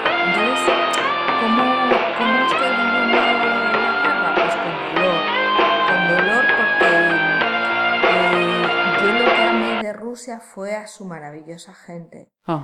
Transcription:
<<
  \new Staff \with { instrumentName = "Lead electric guitar" } { \time 4/4 \key bes \major \tempo 4 = 98 f''8 ees''4 d''4. r8 c''8 | f''2.~ f''8 r8 | ees''8 c''4 g''8 aes''4. g''8 | f''4. ees''8 f''4. r8 | }
  \new Staff \with { instrumentName = "Distorted electric guitar" } { \clef bass \time 4/4 \key bes \major <f, c f>8 <c f>8 <f, c f>8 <c f>8 <f, c f>8 <c f>8 <f, c f>8 <c f>8 | <g, d g>8 <d g>8 <g, d g>8 <d g>8 <g, d g>8 <d g>8 <g, d g>8 <d g>8 | <aes, ees aes>8 <ees aes>8 <aes, ees aes>8 <ees aes>8 <aes, ees aes>8 <ees aes>8 <aes, ees aes>8 <ees aes>8 | <bes, f bes>8 <f bes>8 <bes, f bes>8 <f bes>8 <bes, f bes>8 <f bes>8 <bes, f bes>8 <f bes>8 | }
  \new Staff \with { instrumentName = "Fingered electric bass" } { \clef bass \time 4/4 \key bes \major f,,8 f,,8 f,,8 c,8 f,,8 f,,8 f,,4 | g,,8 g,8 g,,8 g,,8 g,,8 g,,8 f,,8 f,,8 | aes,,8 aes,,8 aes,,8 ees,8 aes,,8 aes,,8 aes,,4 | bes,,8 bes,8 bes,,8 bes,,8 bes,,8 bes,,8 g,,8 g,,8 | }
  \new DrumStaff \with { instrumentName = "Drums" } \drummode { \time 4/4 <hho bd>4 <hho sn>8 bd8 <hho bd>8 bd8 <hho sn>4 | <hho bd>4 <hho sn>8 bd8 <hho bd>8 bd8 <hho sn>4 | <hho bd>4 <hho sn>8 bd8 <hho bd>8 bd8 <hho sn>4 | <hho bd>4 <hho sn>8 bd8 <hho bd>8 bd8 <hho sn>4 | }
>>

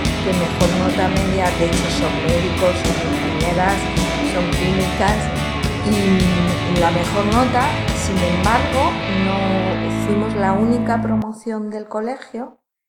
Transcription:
<<
  \new Staff \with { instrumentName = "Overdriven electric guitar" } { \time 4/4 \key a \major \tempo 4 = 107 <e, b, e gis b e'>8 <e gis b e'>4 <e gis b e'>4 <e gis b e'>8 <e gis b e'>8 <e gis b e'>8 | <e, b, e gis b e'>8 <e gis b e'>4 <e gis b e'>4 <e gis b e'>8 <e gis b e'>8 <e gis b e'>8 | <d a d' fis'>8 <a d' fis'>4 <a d' fis'>4 <a d' fis'>8 <d a d' fis'>8 <a d' fis'>8 | <a, e a cis' e'>8 <a cis' e'>4 <a cis' e'>4 <a cis' e'>8 <e a cis' e'>8 <a cis' e'>8 |
<a, e a cis' e'>1 | }
  \new Staff \with { instrumentName = "Fingered electric bass" } { \clef bass \time 4/4 \key a \major e,,4 e,,4 b,,2 | e,,4 e,,4 b,,2 | d,4 d,4 a,,2 | a,,4 a,,4 e,2 |
a,,1 | }
  \new DrumStaff \with { instrumentName = "Drums" } \drummode { \time 4/4 <hh bd>8 hh8 <hh bd sn>8 hh8 <hh bd>8 hh8 <hh bd sn>8 hh8 | <hh bd>8 hh8 <hh bd sn>8 hh8 <hh bd>8 hh8 <hh bd sn>8 hh8 | <hh bd>8 hh8 <hh bd>8 hh8 <hh bd>8 hh8 <hh bd>8 hh8 | <hh bd>8 hh8 <hh bd>8 hh8 <hh bd>8 hh8 <hh bd>8 hh8 |
r4 r4 r4 r4 | }
>>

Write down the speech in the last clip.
que mejor nota media, de hecho son médicos, son ingenieras, son químicas y mm, la mejor nota, sin embargo, no fuimos la única promoción del colegio